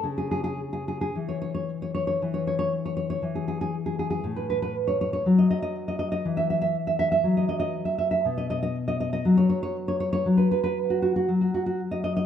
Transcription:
\new Staff \with { instrumentName = "Nylon-string guitar" } { \time 4/4 \key cis \minor \tempo 4 = 59 << { r32 gis'32 gis'32 gis'32 r32 gis'32 gis'32 gis'32 r32 cis''32 cis''32 cis''32 r32 cis''32 cis''32 cis''32 r32 cis''32 cis''32 cis''32 r32 cis''32 cis''32 cis''32 r32 gis'32 gis'32 gis'32 r32 gis'32 gis'32 gis'32 | r32 b'32 b'32 b'32 r32 cis''32 cis''32 cis''32 r32 dis''32 dis''32 dis''32 r32 dis''32 dis''32 dis''32 r32 e''32 e''32 e''32 r32 e''32 e''32 e''32 r32 dis''32 dis''32 dis''32 r32 e''32 e''32 e''32 | r32 dis''32 dis''32 dis''32 r32 dis''32 dis''32 dis''32 r32 cis''32 cis''32 cis''32 r32 cis''32 cis''32 cis''32 r32 b'32 b'32 b'32 r32 fis'32 fis'32 fis'32 r32 fis'32 fis'32 fis'32 r32 dis''32 dis''32 dis''32 | } \\ { cis4 e4 e4 e4 | a,4 fis4 e4 fis4 | b,4 fis4 fis4 fis4 | } >> }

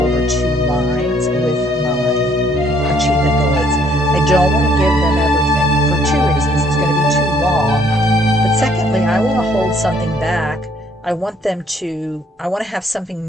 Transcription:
<<
  \new Staff \with { instrumentName = "Violin section" } { \time 4/4 \key a \minor \tempo 4 = 94 dis''4. cis''8 dis''2 | f''4. a''8 a''4. b''8 | a''4. g''8 a''2 | g''4. f''8 e''4. d''8 |
r1 | }
  \new Staff \with { instrumentName = "Grand piano" } { \time 4/4 \key a \minor r2 dis''2~ | dis''4 r2. | r2. d''4~ | d''4. g''4. <a' a''>4 |
r1 | }
  \new Staff \with { instrumentName = "Glass harmonica" } { \time 4/4 \key a \minor <fis' b' dis''>1 | <a' a'' d'''>1~ | <a' a'' d'''>1 | <a' c'' a''>1 |
r1 | }
  \new Staff \with { instrumentName = "Cello section" } { \clef bass \time 4/4 \key a \minor b,1 | d1~ | d1 | a,1 |
r1 | }
  \new Staff \with { instrumentName = "Double bass section" } { \clef bass \time 4/4 \key a \minor b,,1 | d,1~ | d,1 | a,,1 |
r1 | }
>>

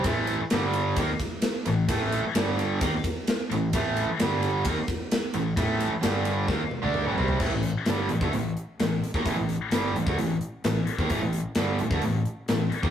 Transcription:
<<
  \new Staff \with { instrumentName = "Distorted electric guitar" } { \clef bass \time 4/4 \key g \lydian \tempo 4 = 130 <a, e a>8. r16 <g, d g>4 <dis bes>16 r4 r16 <a, e>8 | <a, e a>8. r16 <g, d g>4 <dis bes>16 r4 r16 <a, e>8 | <a, e a>8. r16 <g, d g>4 <dis bes>16 r4 r16 <a, e>8 | <a, e a>8. r16 <g, d g>4 <dis bes>16 r8 <d a d'>8 <a, e>16 <c g c'>8 |
<a, e>16 <a, e>8 r16 <g, d g>8 <a, e>16 <d a>16 <a, e>8 r8 <a, e>8 r16 <dis bes>16 | <a, e>16 <a, e>8 r16 <g, d g>8 <a, e>16 <d a>16 <a, e>8 r8 <a, e>8 r16 <dis bes>16 | <a, e>16 <a, e>8 r16 <g, d g>8 <a, e>16 <d a>16 <a, e>8 r8 <a, e>8 r16 <dis bes>16 | }
  \new Staff \with { instrumentName = "Overdriven electric guitar" } { \clef bass \time 4/4 \key g \lydian <a, e a>8. r16 <g, d g>4 <dis bes>16 r4 r16 <a, e>8 | <a, e a>8. r16 <g, d g>4 <dis bes>16 r4 r16 <a, e>8 | <a, e a>8. r16 <g, d g>4 <dis bes>16 r4 r16 <a, e>8 | <a, e a>8. r16 <g, d g>4 <dis bes>16 r8 <d a d'>8 <a, e>16 <c g c'>8 |
<a, e>16 <a, e>8 r16 <g, d g>8 <a, e>16 <d a>16 <a, e>8 r8 <a, e>8 r16 <dis bes>16 | <a, e>16 <a, e>8 r16 <g, d g>8 <a, e>16 <d a>16 <a, e>8 r8 <a, e>8 r16 <dis bes>16 | <a, e>16 <a, e>8 r16 <g, d g>8 <a, e>16 <d a>16 <a, e>8 r8 <a, e>8 r16 <dis bes>16 | }
  \new Staff \with { instrumentName = "Fingered electric bass" } { \clef bass \time 4/4 \key g \lydian a,,8. r16 g,,4 dis,16 r4 r16 a,,8 | a,,8. r16 g,,4 dis,16 r4 r16 a,,8 | a,,8. r16 g,,4 dis,16 r4 r16 a,,8 | a,,8. r16 g,,4 dis,16 r8 d,8 a,,16 c,8 |
a,,16 a,,8 r16 g,,8 a,,16 d,16 a,,8 r8 a,,8 r16 dis,16 | a,,16 a,,8 r16 g,,8 a,,16 d,16 a,,8 r8 a,,8 r16 dis,16 | a,,16 a,,8 r16 g,,8 a,,16 d,16 a,,8 r8 a,,8 r16 dis,16 | }
  \new DrumStaff \with { instrumentName = "Drums" } \drummode { \time 4/4 <bd cymr>8 cymr8 <cymr sn>8 cymr8 <bd cymr>8 <bd cymr>8 <cymr sn>8 <cymr sn>8 | <bd cymr>8 cymr8 <cymr sn>8 cymr8 <bd cymr>8 <bd cymr>8 <cymr sn>8 cymr8 | <bd cymr>8 cymr8 <cymr sn>8 cymr8 <bd cymr>8 <bd cymr>8 <cymr sn>8 cymr8 | <bd cymr>8 cymr8 <cymr sn>8 cymr8 <bd sn>8 tommh16 tommh16 toml8 tomfh16 tomfh16 |
<cymc bd>8 hh8 <hh sn>8 hh16 bd16 hh8 hh8 <hh sn>8 hh16 bd16 | <hh bd>8 hh8 <hh sn>8 hh16 bd16 hh8 hh8 <hh sn>8 hh16 bd16 | <hh bd>8 hh8 <hh sn>8 hh16 bd16 hh8 hh8 <hh sn>8 hh16 bd16 | }
>>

